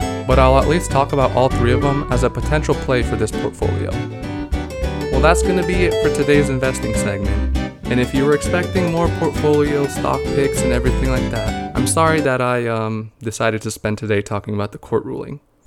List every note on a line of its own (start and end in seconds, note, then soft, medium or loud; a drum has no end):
0.00 0.29 G2 medium
0.00 0.19 E3 medium
0.00 0.19 G3 medium
0.00 0.20 C4 medium
0.00 0.19 E4 medium
0.00 0.20 A4 medium
0.00 0.31 E5 loud
0.29 0.59 C2 medium
0.29 0.41 E3 medium
0.29 0.41 G3 medium
0.29 0.41 C4 medium
0.29 0.41 E4 loud
0.29 0.41 A4 loud
0.29 0.59 C5 medium
0.47 0.60 C4 soft
0.47 0.60 E4 soft
0.47 0.59 A4 medium
0.60 0.89 G1 medium
0.60 0.79 D3 medium
0.60 0.79 F#3 medium
0.60 0.79 B3 medium
0.60 0.79 D4 medium
0.60 0.80 G4 medium
0.60 1.09 B4 medium
0.89 1.19 A1 medium
0.89 1.00 D3 medium
0.89 1.01 F#3 medium
0.89 1.01 B3 medium
0.89 1.01 D4 medium
0.89 1.01 G4 loud
1.09 1.65 D5 medium
1.20 1.50 G1 medium
1.20 1.39 D3 medium
1.20 1.40 F#3 medium
1.20 1.40 B3 medium
1.20 1.40 D4 medium
1.20 1.40 G4 medium
1.37 1.52 F#4 medium
1.50 1.80 F#1 medium
1.50 1.61 D3 medium
1.50 1.61 F#3 loud
1.50 1.61 B3 medium
1.50 1.61 D4 loud
1.50 1.70 G4 medium
1.50 1.61 G4 loud
1.68 1.81 B3 soft
1.68 1.81 D4 medium
1.68 1.80 G4 medium
1.68 1.80 A4 loud
1.81 2.10 E1 medium
1.81 2.00 E3 medium
1.81 2.00 G3 medium
1.81 2.00 B3 medium
1.81 2.01 D4 medium
1.81 2.01 E4 medium
1.81 2.01 G4 loud
1.81 2.01 G4 medium
1.81 2.01 B4 medium
2.00 2.13 F#4 medium
2.10 2.27 A1 loud
2.10 2.22 E3 medium
2.10 2.22 G3 medium
2.10 2.22 B3 medium
2.10 2.22 D4 medium
2.10 2.71 E4 medium
2.10 2.22 E4 medium
2.10 2.22 G4 medium
2.10 2.23 B4 medium
2.28 muted upright bass stroke soft
2.40 2.70 B1 medium
2.40 2.61 E3 medium
2.40 2.61 G3 medium
2.40 2.61 B3 medium
2.40 2.61 D4 medium
2.40 2.61 E4 medium
2.40 2.61 G4 medium
2.40 2.61 B4 medium
2.71 3.00 C2 medium
2.71 2.82 E3 medium
2.71 2.82 G3 medium
2.71 2.82 B3 medium
2.71 2.82 D4 medium
2.71 2.83 E4 medium
2.71 2.83 G4 loud
2.71 2.83 B4 medium
2.89 3.02 B3 soft
2.89 3.02 D4 medium
2.89 3.01 G4 medium
3.01 3.30 D2 medium
3.01 3.21 D3 medium
3.01 3.21 A3 medium
3.01 3.21 C4 medium
3.01 3.21 F#4 medium
3.01 3.21 A4 medium
3.31 3.61 E2 medium
3.31 3.43 D3 medium
3.31 3.43 A3 medium
3.31 3.43 C4 medium
3.31 3.43 F#4 medium
3.31 3.43 A4 medium
3.61 3.90 F#2 medium
3.61 3.81 D3 medium
3.61 3.81 A3 medium
3.61 3.81 C4 medium
3.61 3.81 F#4 medium
3.61 3.81 A4 medium
3.91 4.20 A2 medium
3.91 4.02 D3 medium
3.91 4.02 A3 medium
3.91 4.03 C4 medium
3.91 4.03 F#4 medium
3.91 4.03 A4 medium
4.10 4.23 C4 soft
4.10 4.23 F#4 medium
4.10 4.22 A4 medium
4.21 4.38 G2 medium
4.21 4.42 D3 medium
4.21 4.42 F#3 medium
4.21 4.42 B3 medium
4.21 4.42 D4 medium
4.21 4.42 G4 medium
4.39 muted upright bass stroke soft
4.51 4.81 D#2 medium
4.51 4.63 D3 medium
4.51 4.63 F#3 medium
4.51 4.63 B3 medium
4.51 4.63 D4 medium
4.51 4.64 G4 medium
4.70 4.82 C5 medium
4.81 5.11 D2 medium
4.81 5.02 D3 medium
4.81 5.02 F#3 medium
4.81 5.02 B3 medium
4.81 5.02 D4 medium
4.81 5.02 G4 medium
4.81 5.00 B4 medium
5.01 5.40 A4 medium
5.12 5.41 C2 medium
5.12 5.23 D3 medium
5.12 5.23 F#3 medium
5.12 5.23 B3 medium
5.12 5.23 D4 medium
5.12 5.23 G4 medium
5.42 5.72 D2 medium
5.42 5.62 D3 medium
5.42 5.62 G3 medium
5.42 5.62 C4 medium
5.42 5.62 D4 medium
5.42 5.62 G4 medium
5.42 5.61 G4 medium
5.62 6.01 A4 medium
5.72 5.89 G1 medium
5.72 5.83 D3 medium
5.72 5.83 G3 medium
5.72 5.83 C4 medium
5.72 5.84 D4 medium
5.72 5.84 G4 medium
5.90 6.04 E5 loud
5.90 muted upright bass stroke soft
6.02 6.19 A1 medium
6.02 6.22 D3 medium
6.02 6.22 G3 medium
6.02 6.23 C4 medium
6.02 6.23 D4 medium
6.02 6.23 G4 medium
6.02 6.21 D5 medium
6.20 6.61 C5 medium
6.20 muted upright bass stroke soft
6.33 6.62 B1 medium
6.33 6.44 D3 medium
6.33 6.44 G3 medium
6.33 6.44 C4 medium
6.33 6.44 D4 medium
6.33 6.45 G4 medium
6.63 6.92 C2 medium
6.63 6.83 C3 medium
6.63 6.83 G3 medium
6.63 6.83 C4 medium
6.63 6.83 D#4 medium
6.63 6.84 G4 medium
6.63 6.81 B4 medium
6.63 6.84 D5 medium
6.83 7.22 C5 medium
6.93 7.22 D2 medium
6.93 7.04 C3 medium
6.93 7.04 G3 medium
6.93 7.05 C4 medium
6.93 7.05 D#4 medium
6.93 7.05 G4 medium
6.93 7.05 D5 medium
7.23 7.52 C2 medium
7.23 7.43 C3 medium
7.23 7.43 G3 medium
7.23 7.43 C4 medium
7.23 7.44 D#4 medium
7.23 7.44 G4 medium
7.23 7.44 D5 medium
7.53 7.82 D#2 medium
7.53 7.65 C3 medium
7.53 7.65 G3 medium
7.53 7.65 C4 medium
7.53 7.65 D#4 medium
7.53 7.65 G4 medium
7.53 7.65 D5 loud
7.83 8.13 D2 medium
7.83 8.03 D3 medium
7.83 8.04 A3 medium
7.83 8.04 C4 medium
7.83 8.04 F#4 medium
7.83 8.04 A4 medium
8.03 8.15 E5 medium
8.14 8.43 E2 medium
8.14 8.25 D3 medium
8.14 8.25 A3 medium
8.14 8.25 C4 medium
8.14 8.25 F#4 medium
8.14 8.25 A4 medium
8.14 8.32 D5 medium
8.32 8.44 C#5 medium
8.43 8.73 F#2 medium
8.43 8.63 D3 medium
8.43 8.63 A3 medium
8.43 8.64 C4 medium
8.43 8.64 F#4 medium
8.43 8.64 A4 medium
8.43 8.62 C5 medium
8.63 8.75 D5 loud
8.74 8.90 A2 medium
8.74 8.85 D3 medium
8.74 8.85 A3 medium
8.74 8.85 C4 medium
8.74 8.85 F#4 medium
8.74 8.85 A4 loud
8.74 8.85 C5 medium
8.87 8.96 B4 medium
8.91 muted upright bass stroke soft
8.97 9.05 G4 medium
9.04 9.33 G2 medium
9.04 9.24 D3 medium
9.04 9.24 F#3 medium
9.04 9.24 B3 medium
9.04 9.24 D4 medium
9.04 9.23 F#4 medium
9.04 9.24 G4 medium
9.24 9.35 E4 medium
9.34 9.63 F#2 medium
9.34 9.45 D3 medium
9.34 9.45 F#3 medium
9.34 9.45 B3 medium
9.34 9.45 D4 medium
9.34 9.53 D#4 medium
9.34 9.46 G4 medium
9.53 9.65 D4 medium
9.64 9.93 E2 medium
9.64 9.84 D3 medium
9.64 9.84 F#3 medium
9.64 9.84 B3 medium
9.64 9.84 D4 medium
9.64 9.83 E4 medium
9.64 9.85 G4 medium
9.84 9.95 F#4 medium
9.94 10.24 D2 medium
9.94 10.06 D3 medium
9.94 10.06 F#3 medium
9.94 10.06 B3 medium
9.94 10.06 D4 medium
9.94 10.12 G4 medium
9.94 10.06 G4 medium
10.13 10.27 A4 medium
10.25 10.54 C2 medium
10.25 10.44 C3 medium
10.25 10.44 E3 medium
10.25 10.44 G3 medium
10.25 10.44 C4 medium
10.25 10.44 E4 medium
10.25 10.43 G4 medium
10.25 10.45 A4 medium
10.44 10.55 A4 medium
10.54 10.84 B1 medium
10.54 10.66 C3 medium
10.54 10.66 E3 medium
10.54 10.66 G3 medium
10.54 10.66 C4 medium
10.54 10.66 E4 loud
10.54 10.66 A4 medium
10.54 10.73 C5 loud
10.74 10.87 A#4 medium
10.85 11.14 A1 medium
10.85 11.04 C3 medium
10.85 11.04 E3 medium
10.85 11.05 G3 medium
10.85 11.05 C4 medium
10.85 11.05 E4 medium
10.85 11.05 A4 medium
10.85 11.03 B4 medium
11.05 11.16 C5 medium
11.14 11.44 G1 medium
11.14 11.26 C3 medium
11.14 11.26 E3 medium
11.14 11.26 G3 medium
11.14 11.26 C4 loud
11.14 11.26 E4 medium
11.14 11.26 A4 medium
11.14 11.33 D5 medium
11.36 11.46 E5 medium
11.45 11.74 D2 medium
11.45 11.64 D3 medium
11.45 11.65 G3 medium
11.45 11.65 C4 medium
11.45 11.65 D4 medium
11.45 11.65 G4 medium
11.45 11.58 F#5 medium
11.75 12.04 G2 loud
11.75 11.86 D3 medium
11.75 11.86 G3 medium
11.75 11.86 C4 loud
11.75 11.86 D4 medium
11.75 11.86 G4 medium
12.05 12.26 E2 medium
12.05 12.25 D3 medium
12.05 12.25 G3 medium
12.05 12.25 C4 medium
12.05 12.25 D4 medium
12.05 12.25 G4 medium
12.18 12.26 C5 medium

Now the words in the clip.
but I'll at least talk about all three of them as a potential play for this portfolio. Well, that's going to be it for today's investing segment. And if you were expecting more portfolio stock picks and everything like that, I'm sorry that I um, decided to spend today talking about the court ruling.